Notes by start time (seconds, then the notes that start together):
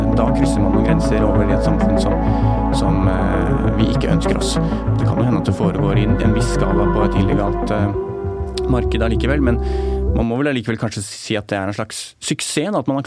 Already playing: A1 A3 B3 C#4
0.12 A2
0.27 C#3
0.43 E3
0.58 A2
0.73 G3
0.89 E3
1.04 C#3
1.19 A2
1.35 A2
1.50 C#3
1.65 E3
1.81 G3
1.96 G3
2.11 E3
2.27 A2
2.42 A2
2.57 A2
2.72 C#3
2.87 E3
3.03 A2
3.18 G3
3.34 E3
3.49 C#3
3.64 A2
3.80 A2
3.95 C#3
4.10 E3
4.25 G3
4.41 G3
4.56 E3
4.71 A2
4.87 A2
5.02 A2
5.17 C#3
5.32 E3
5.48 G1 G2 G3 F4 B4
5.63 F3
5.78 D3
5.94 B2
6.09 G2
6.24 G2
6.40 B2
6.55 D3
6.70 F3
6.86 F3
7.01 G3
7.16 G2
7.31 D3
7.47 F3
7.62 B3
7.78 G2
7.93 C2 C3 G3 E4 G4
8.08 B2
8.24 G2
8.39 E2
8.54 C2 F#4
8.70 C2
8.85 F#2
9.00 G2
9.15 B2 E4
9.31 B2
9.45 G2 G4
9.61 C2
9.77 C2
9.92 C2
10.07 F#2 B4